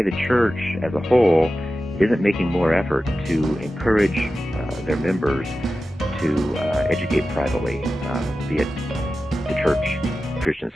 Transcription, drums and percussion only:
3.07 kick
3.25 closed hi-hat
3.43 kick, snare
3.62 closed hi-hat
3.80 kick
3.99 closed hi-hat
4.17 kick, snare
4.35 closed hi-hat
4.53 kick
4.71 closed hi-hat
4.90 kick, snare
5.08 closed hi-hat
5.26 kick
5.45 closed hi-hat
5.63 kick, snare
5.82 closed hi-hat
6.00 kick, crash
6.19 closed hi-hat
6.37 kick, snare, closed hi-hat
6.56 closed hi-hat
6.73 kick, closed hi-hat
6.92 closed hi-hat
7.10 kick, snare, closed hi-hat
7.29 closed hi-hat
7.47 kick, closed hi-hat
7.66 closed hi-hat
7.85 kick, snare, closed hi-hat
8.03 closed hi-hat
8.14 snare
8.22 kick, closed hi-hat
8.41 closed hi-hat
8.59 kick, snare, closed hi-hat
8.78 closed hi-hat
8.95 kick, closed hi-hat
9.14 closed hi-hat
9.31 kick, snare, closed hi-hat
9.50 closed hi-hat
9.67 kick, closed hi-hat
9.86 closed hi-hat
10.03 kick, snare, closed hi-hat
10.23 closed hi-hat
10.41 kick, closed hi-hat

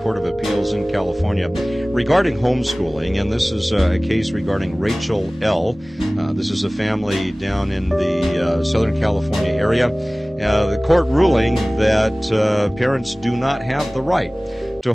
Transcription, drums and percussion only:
0.43 brush sweep, snare, hi-hat pedal
1.55 brush sweep, snare
2.66 brush sweep, snare, hi-hat pedal
3.78 brush sweep, snare
4.88 brush sweep, snare, hi-hat pedal
6.00 brush sweep, snare
7.10 brush sweep, snare, hi-hat pedal
8.21 brush sweep, snare
9.33 brush sweep, snare, hi-hat pedal
10.44 brush sweep
11.55 brush sweep, snare, hi-hat pedal
12.67 brush sweep
13.79 brush sweep, snare, hi-hat pedal

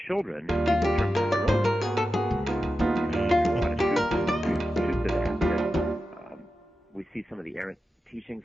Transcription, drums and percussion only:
0.49 high bongo, high conga, high timbale
0.66 high bongo, high conga, high timbale
0.82 high bongo, high conga, low timbale
0.98 high conga, high timbale
1.14 high bongo, high conga, high timbale
1.31 high conga
1.48 high bongo, low bongo, high conga, high timbale, low timbale
1.64 high bongo, high conga, high timbale
1.80 high bongo, high conga
1.97 high bongo, high conga, high timbale
2.14 high bongo, high conga, low timbale
2.30 high conga
2.46 high bongo, high conga, high timbale
2.63 high conga, high timbale
2.79 high bongo, low bongo, high conga, low timbale
2.96 high bongo, high conga, high timbale
3.13 high bongo, high conga, high timbale
3.29 high bongo, high conga, high timbale
3.45 high bongo, high conga, low timbale
3.62 high conga, high timbale
3.79 high bongo, high conga, high timbale
3.95 high conga
4.11 high bongo, low bongo, high conga, high timbale, low timbale
4.27 high bongo, high conga, high timbale
4.43 high bongo
4.60 high bongo, high conga, high timbale
4.76 high bongo, high conga, low timbale
4.93 high conga
5.09 high bongo, high conga, high timbale
5.26 high conga, high timbale
5.42 high bongo, low bongo, high conga, low timbale
5.58 high bongo, low timbale
5.74 low bongo, low conga, low timbale

